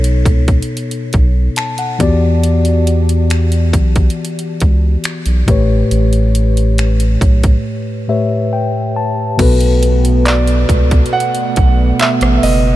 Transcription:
Already playing: analog synth bass B1, tine electric piano B2 B3 D#4 A4 C#5
0.04 closed hi-hat
0.25 analog synth bass C#2, kick, closed hi-hat
0.48 kick, closed hi-hat
0.62 closed hi-hat
0.77 closed hi-hat
0.91 closed hi-hat
1.13 analog synth bass B1, kick, closed hi-hat
1.56 tine electric piano A5, finger snap, closed hi-hat
1.78 tine electric piano F#5, closed hi-hat
1.99 analog synth bass E2, tine electric piano E3 B3 F#4 G4 D5, kick, closed hi-hat
2.03 tine electric piano D5
2.44 closed hi-hat
2.65 closed hi-hat
2.87 closed hi-hat
3.09 closed hi-hat
3.30 finger snap, closed hi-hat
3.52 closed hi-hat
3.73 analog synth bass B1, kick, closed hi-hat
3.96 kick, closed hi-hat
4.10 closed hi-hat
4.25 closed hi-hat
4.39 closed hi-hat
4.60 analog synth bass C#2, kick, closed hi-hat
5.04 finger snap, closed hi-hat
5.26 analog synth bass B1, closed hi-hat
5.46 analog synth bass A1, tine electric piano A2 A3 G4 B4, kick, closed hi-hat
5.51 tine electric piano C#5
5.91 analog synth bass A1, closed hi-hat
6.13 closed hi-hat
6.35 closed hi-hat
6.57 closed hi-hat
6.78 finger snap, closed hi-hat
7.00 closed hi-hat
7.21 analog synth bass B1, kick, closed hi-hat
7.43 kick, closed hi-hat
8.08 tine electric piano A2 A3 G4 B4 C#5 E5
8.53 tine electric piano G5
8.96 tine electric piano A5
9.38 analog synth bass B1, tine electric piano B2 B3 F#4 A4, analog synth pad B2 A3 B3, kick, closed hi-hat, crash
9.42 tine electric piano B4
9.60 closed hi-hat
9.83 closed hi-hat
10.05 closed hi-hat
10.26 grand piano D5, clap, closed hi-hat
10.47 closed hi-hat
10.69 analog synth bass C#2, kick, closed hi-hat
10.91 kick, closed hi-hat
11.06 closed hi-hat
11.13 grand piano F#5
11.20 closed hi-hat
11.35 closed hi-hat
11.56 analog synth bass B1, kick, closed hi-hat
11.99 grand piano E5, clap, closed hi-hat
12.21 analog synth bass A1, cross-stick, closed hi-hat
12.36 grand piano E5
12.43 analog synth bass F#1, grand piano D#5, open hi-hat

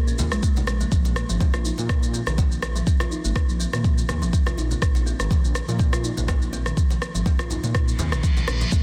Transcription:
Already playing: detuned saw bass A#2
0.07 kalimba C#4, shaker
0.18 detuned saw bass D#2, kalimba F4, high conga, low conga, shaker
0.32 detuned saw bass A#1, kalimba G#3, cross-stick, muted conga, shaker
0.43 kalimba A#3, kick, shaker
0.57 high conga, shaker
0.67 detuned saw bass A#1, cross-stick, muted conga, shaker
0.81 kalimba A#3, high conga, shaker
0.92 detuned saw bass A#1, kalimba F3, kick, shaker
1.05 muted conga, shaker
1.16 cross-stick, shaker
1.29 detuned saw bass G#1, kalimba F3, shaker
1.40 kalimba C4, kick, muted conga, high conga, shaker
1.54 detuned saw bass A#1, kalimba F4, cross-stick, shaker
1.65 kalimba D#4, shaker
1.78 detuned saw bass A#2, kalimba A#3, muted conga, shaker
1.89 kick, cross-stick, high conga, shaker
2.03 shaker
2.14 kalimba C4, shaker
2.26 detuned saw bass A#1, kalimba D#3, cross-stick, muted conga, high conga, shaker
2.38 kalimba F3, kick, high conga, low conga, shaker
2.52 shaker
2.62 cross-stick, muted conga, shaker
2.76 kalimba F3, shaker
2.87 kalimba C4, kick, shaker
3.00 kalimba F4, cross-stick, muted conga, high conga, shaker
3.11 kalimba D#4, shaker
3.24 detuned saw bass G#1, kalimba A#3, shaker
3.36 kick, cross-stick, muted conga, high conga, shaker
3.49 detuned saw bass A#1, shaker
3.60 kalimba C4, shaker
3.73 detuned saw bass A#2, kalimba D#3, cross-stick, muted conga, shaker
3.84 kalimba F3, kick, shaker
3.98 shaker
4.09 detuned saw bass D#2, cross-stick, high conga, low conga, shaker
4.22 detuned saw bass A#1, kalimba F3, muted conga, shaker
4.33 kalimba C4, kick, shaker
4.46 kalimba F4, cross-stick, high conga, shaker
4.57 detuned saw bass A#1, kalimba D#4, muted conga, shaker
4.71 kalimba A#3, high conga, shaker
4.82 detuned saw bass A#1, kick, cross-stick, shaker
4.95 muted conga, shaker
5.06 kalimba C4, shaker
5.20 detuned saw bass G#1, kalimba D#3, cross-stick, shaker
5.31 kalimba F3, kick, muted conga, high conga, shaker
5.44 detuned saw bass A#1, shaker
5.55 cross-stick, shaker
5.68 detuned saw bass A#2, kalimba F3, muted conga, shaker
5.79 kalimba C4, kick, high conga, shaker
5.93 kalimba F4, cross-stick, shaker
6.04 kalimba D#4, shaker
6.17 detuned saw bass A#1, kalimba A#3, muted conga, high conga, shaker
6.28 kick, cross-stick, high conga, low conga, shaker
6.42 shaker
6.53 kalimba C4, muted conga, shaker
6.66 kalimba D#3, cross-stick, shaker
6.77 kalimba F3, kick, shaker
6.90 muted conga, high conga, shaker
7.02 cross-stick, shaker
7.15 detuned saw bass G#1, kalimba F3, shaker
7.26 kalimba C4, kick, muted conga, high conga, shaker
7.39 detuned saw bass A#1, kalimba F4, cross-stick, shaker
7.50 kalimba D#4, low conga, shaker
7.64 detuned saw bass A#2, kalimba A#3, muted conga, shaker
7.75 kick, cross-stick, reverse cymbal, shaker
7.88 shaker
7.99 detuned saw bass D#2, kalimba C4, high conga, low conga, shaker
8.12 detuned saw bass A#1, kalimba D#3, cross-stick, muted conga, shaker
8.23 kalimba F3, kick, shaker
8.37 high conga, shaker
8.48 detuned saw bass A#1, cross-stick, muted conga, shaker
8.61 kalimba F3, high conga, shaker
8.72 detuned saw bass A#1, kalimba A#3, kick, shaker

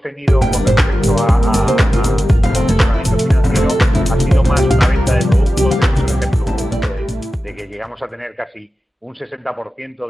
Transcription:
0.28 fm bass G1, analog synth pad D3 G3 A#3 G4 A#4, nylon-string guitar G4, kick, mid tom, shaker
0.41 nylon-string guitar G5, closed hi-hat, low conga, shaker
0.53 nylon-string guitar D4, open hi-hat, shaker
0.67 fm bass G1, nylon-string guitar C5, closed hi-hat, mid tom, shaker
0.78 kick, cross-stick, clap, shaker
0.92 nylon-string guitar F4
1.04 fm bass G1, mid tom, open hi-hat, shaker
1.18 closed hi-hat, shaker
1.29 kick, low conga, shaker
1.43 closed hi-hat, shaker
1.54 fm bass G1, nylon-string guitar D4, open hi-hat, shaker
1.67 nylon-string guitar C5, closed hi-hat, high conga, shaker
1.79 kick, cross-stick, clap, low conga, shaker
1.93 fm bass G1, nylon-string guitar F4, closed hi-hat, high conga, shaker
2.04 open hi-hat, low conga, shaker
2.18 closed hi-hat, shaker
2.29 fm bass F1, analog synth pad C3 F3 A3 A4, nylon-string guitar F4, kick, mid tom, shaker
2.43 nylon-string guitar F5, closed hi-hat, low conga, shaker
2.55 nylon-string guitar C4, open hi-hat, shaker
2.68 fm bass F1, nylon-string guitar A4, closed hi-hat, shaker
2.80 kick, cross-stick, clap, shaker
2.94 nylon-string guitar E4
3.05 fm bass F1, mid tom, open hi-hat, shaker
3.19 closed hi-hat, shaker
3.30 kick, shaker
3.44 closed hi-hat, low conga, shaker
3.55 fm bass F1, nylon-string guitar C4, clap, open hi-hat, high conga, shaker
3.70 nylon-string guitar A4, closed hi-hat, shaker
3.80 kick, cross-stick, clap, high conga, shaker
3.94 fm bass F1, nylon-string guitar E4, closed hi-hat, high conga, low conga, shaker
4.06 open hi-hat, shaker
4.19 closed hi-hat, high conga, shaker
4.31 fm bass C2, analog synth pad G3 G4, nylon-string guitar C5, kick, mid tom, shaker
4.45 nylon-string guitar C5, closed hi-hat, low conga, shaker
4.56 nylon-string guitar G4, open hi-hat, shaker
4.70 fm bass C2, nylon-string guitar F5, closed hi-hat, mid tom, shaker
4.82 kick, cross-stick, clap, shaker
4.96 nylon-string guitar A#4
5.07 fm bass C2, mid tom, open hi-hat, shaker
5.21 closed hi-hat, shaker
5.32 kick, low conga, shaker
5.46 closed hi-hat, shaker
5.57 fm bass C2, nylon-string guitar G4, open hi-hat, shaker
5.71 nylon-string guitar F5, closed hi-hat, high conga, shaker
5.82 kick, cross-stick, clap, low conga, shaker
5.96 fm bass C2, nylon-string guitar A#4, closed hi-hat, high conga, shaker
6.08 open hi-hat, low conga, shaker
6.22 closed hi-hat, shaker
6.33 fm bass A1, analog synth pad A3 E4, nylon-string guitar A4, kick, mid tom, shaker
6.46 nylon-string guitar A5, closed hi-hat, high conga, low conga, shaker
6.58 nylon-string guitar E4, open hi-hat, shaker
6.72 fm bass A1, nylon-string guitar D5, closed hi-hat, mid tom, high conga, shaker
6.83 kick, cross-stick, clap, shaker
6.97 nylon-string guitar G4
7.09 fm bass A1, mid tom, open hi-hat, shaker
7.22 closed hi-hat, shaker
7.33 kick, shaker
7.47 closed hi-hat, low conga, shaker
7.59 fm bass G1, nylon-string guitar E4, clap, open hi-hat, high conga, shaker
7.73 nylon-string guitar D5, closed hi-hat, shaker
7.84 kick, cross-stick, clap, high conga, shaker
7.98 fm bass A1, nylon-string guitar G4, kick, closed hi-hat, high conga, low conga, shaker
8.09 open hi-hat, shaker
8.23 closed hi-hat, high conga, shaker

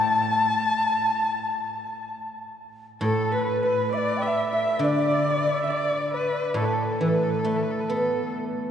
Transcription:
Already playing: guzheng A2, hammered dulcimer D5 E5 G5 A5, xiao A5, erhu A5
3.01 guzheng A2, erhu A4, xiao A4, hammered dulcimer A4
3.32 hammered dulcimer B4, erhu B4, xiao B4
3.62 erhu B4, hammered dulcimer B4, xiao B4
3.92 erhu D5, hammered dulcimer D5, xiao E5
3.97 xiao D5
4.17 xiao G5
4.22 erhu E5, hammered dulcimer E5, xiao G5
4.27 xiao E5
4.50 erhu E5, xiao E5, hammered dulcimer E5
4.79 guzheng D3, erhu D5, xiao D5 E5
4.84 hammered dulcimer D5
4.92 hammered dulcimer D5
4.98 hammered dulcimer D5
5.06 hammered dulcimer D5
5.11 hammered dulcimer D5
5.20 hammered dulcimer D5
5.30 hammered dulcimer D5
5.37 hammered dulcimer D5
5.47 hammered dulcimer E5
5.61 xiao E5, erhu E5, hammered dulcimer E5
5.68 erhu D5, hammered dulcimer D5, xiao E5
5.73 xiao D5
6.13 erhu B4, xiao B4
6.54 guzheng A2, hammered dulcimer A4, erhu A4, xiao B4
6.61 xiao A4, erhu B4
6.73 erhu A4
6.83 erhu B4
6.92 erhu A4
7.01 guzheng E3, erhu B4
7.08 erhu A4
7.14 erhu B4
7.23 erhu A4
7.30 erhu B4
7.39 erhu A4
7.44 guzheng A3, erhu B4
7.56 erhu A4
7.63 erhu B4
7.71 erhu A4
7.80 erhu B4
7.88 guzheng B3, erhu A4

